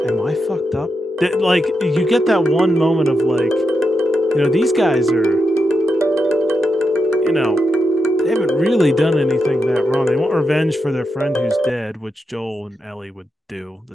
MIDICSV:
0, 0, Header, 1, 2, 480
1, 0, Start_track
1, 0, Tempo, 313152
1, 83, Time_signature, 4, 2, 24, 8
1, 17928, End_track
2, 0, Start_track
2, 0, Title_t, "Kalimba"
2, 0, Program_c, 0, 108
2, 130, Note_on_c, 0, 69, 80
2, 1750, Note_off_c, 0, 69, 0
2, 1814, Note_on_c, 0, 71, 63
2, 2003, Note_off_c, 0, 71, 0
2, 2039, Note_on_c, 0, 69, 84
2, 2293, Note_off_c, 0, 69, 0
2, 2304, Note_on_c, 0, 71, 70
2, 2508, Note_off_c, 0, 71, 0
2, 2511, Note_on_c, 0, 69, 74
2, 2756, Note_off_c, 0, 69, 0
2, 2775, Note_on_c, 0, 69, 80
2, 2983, Note_off_c, 0, 69, 0
2, 3011, Note_on_c, 0, 66, 76
2, 3235, Note_off_c, 0, 66, 0
2, 3268, Note_on_c, 0, 66, 70
2, 3450, Note_off_c, 0, 66, 0
2, 3476, Note_on_c, 0, 64, 70
2, 3731, Note_off_c, 0, 64, 0
2, 3767, Note_on_c, 0, 66, 83
2, 3959, Note_off_c, 0, 66, 0
2, 3974, Note_on_c, 0, 64, 91
2, 4220, Note_off_c, 0, 64, 0
2, 4234, Note_on_c, 0, 67, 70
2, 4674, Note_off_c, 0, 67, 0
2, 4692, Note_on_c, 0, 67, 83
2, 4881, Note_off_c, 0, 67, 0
2, 4902, Note_on_c, 0, 69, 74
2, 5139, Note_off_c, 0, 69, 0
2, 5183, Note_on_c, 0, 71, 82
2, 5382, Note_on_c, 0, 72, 82
2, 5387, Note_off_c, 0, 71, 0
2, 5644, Note_off_c, 0, 72, 0
2, 5650, Note_on_c, 0, 71, 71
2, 5859, Note_on_c, 0, 69, 92
2, 5860, Note_off_c, 0, 71, 0
2, 6121, Note_on_c, 0, 71, 69
2, 6122, Note_off_c, 0, 69, 0
2, 6314, Note_off_c, 0, 71, 0
2, 6344, Note_on_c, 0, 69, 83
2, 6593, Note_off_c, 0, 69, 0
2, 6611, Note_on_c, 0, 69, 81
2, 6817, Note_on_c, 0, 66, 74
2, 6820, Note_off_c, 0, 69, 0
2, 7066, Note_off_c, 0, 66, 0
2, 7084, Note_on_c, 0, 66, 80
2, 7297, Note_off_c, 0, 66, 0
2, 7315, Note_on_c, 0, 64, 68
2, 7570, Note_off_c, 0, 64, 0
2, 7571, Note_on_c, 0, 66, 75
2, 7780, Note_off_c, 0, 66, 0
2, 7791, Note_on_c, 0, 64, 98
2, 8039, Note_on_c, 0, 67, 89
2, 8047, Note_off_c, 0, 64, 0
2, 8516, Note_off_c, 0, 67, 0
2, 8534, Note_on_c, 0, 67, 88
2, 8721, Note_off_c, 0, 67, 0
2, 8748, Note_on_c, 0, 69, 80
2, 9006, Note_off_c, 0, 69, 0
2, 9018, Note_on_c, 0, 71, 73
2, 9212, Note_on_c, 0, 74, 89
2, 9222, Note_off_c, 0, 71, 0
2, 9463, Note_on_c, 0, 71, 88
2, 9477, Note_off_c, 0, 74, 0
2, 9676, Note_on_c, 0, 69, 84
2, 9685, Note_off_c, 0, 71, 0
2, 9949, Note_off_c, 0, 69, 0
2, 9958, Note_on_c, 0, 71, 86
2, 10169, Note_on_c, 0, 69, 95
2, 10173, Note_off_c, 0, 71, 0
2, 10423, Note_off_c, 0, 69, 0
2, 10441, Note_on_c, 0, 69, 85
2, 10633, Note_off_c, 0, 69, 0
2, 10662, Note_on_c, 0, 66, 68
2, 10897, Note_off_c, 0, 66, 0
2, 10925, Note_on_c, 0, 66, 84
2, 11135, Note_off_c, 0, 66, 0
2, 11137, Note_on_c, 0, 64, 77
2, 11399, Note_off_c, 0, 64, 0
2, 11413, Note_on_c, 0, 66, 78
2, 11599, Note_off_c, 0, 66, 0
2, 11610, Note_on_c, 0, 64, 85
2, 11860, Note_on_c, 0, 66, 85
2, 11876, Note_off_c, 0, 64, 0
2, 12318, Note_off_c, 0, 66, 0
2, 12336, Note_on_c, 0, 66, 84
2, 12557, Note_on_c, 0, 69, 76
2, 12561, Note_off_c, 0, 66, 0
2, 12809, Note_on_c, 0, 71, 81
2, 12830, Note_off_c, 0, 69, 0
2, 13012, Note_on_c, 0, 72, 78
2, 13038, Note_off_c, 0, 71, 0
2, 13270, Note_off_c, 0, 72, 0
2, 13277, Note_on_c, 0, 71, 78
2, 13494, Note_on_c, 0, 69, 104
2, 13512, Note_off_c, 0, 71, 0
2, 13769, Note_on_c, 0, 71, 80
2, 13778, Note_off_c, 0, 69, 0
2, 13986, Note_on_c, 0, 69, 80
2, 13998, Note_off_c, 0, 71, 0
2, 14237, Note_off_c, 0, 69, 0
2, 14265, Note_on_c, 0, 69, 74
2, 14408, Note_off_c, 0, 69, 0
2, 14426, Note_on_c, 0, 69, 61
2, 14479, Note_off_c, 0, 69, 0
2, 14488, Note_on_c, 0, 67, 77
2, 14731, Note_off_c, 0, 67, 0
2, 14750, Note_on_c, 0, 67, 79
2, 14963, Note_on_c, 0, 71, 77
2, 14968, Note_off_c, 0, 67, 0
2, 15213, Note_off_c, 0, 71, 0
2, 15231, Note_on_c, 0, 71, 82
2, 15428, Note_off_c, 0, 71, 0
2, 15441, Note_on_c, 0, 69, 92
2, 17083, Note_off_c, 0, 69, 0
2, 17174, Note_on_c, 0, 74, 62
2, 17380, Note_off_c, 0, 74, 0
2, 17401, Note_on_c, 0, 72, 89
2, 17640, Note_on_c, 0, 74, 71
2, 17651, Note_off_c, 0, 72, 0
2, 17844, Note_on_c, 0, 72, 77
2, 17854, Note_off_c, 0, 74, 0
2, 17928, Note_off_c, 0, 72, 0
2, 17928, End_track
0, 0, End_of_file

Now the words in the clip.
Am I fucked up? Like you get that one moment of like, you know, these guys are, you know, they haven't really done anything that wrong. They want revenge for their friend who's dead, which Joel and Ellie would do the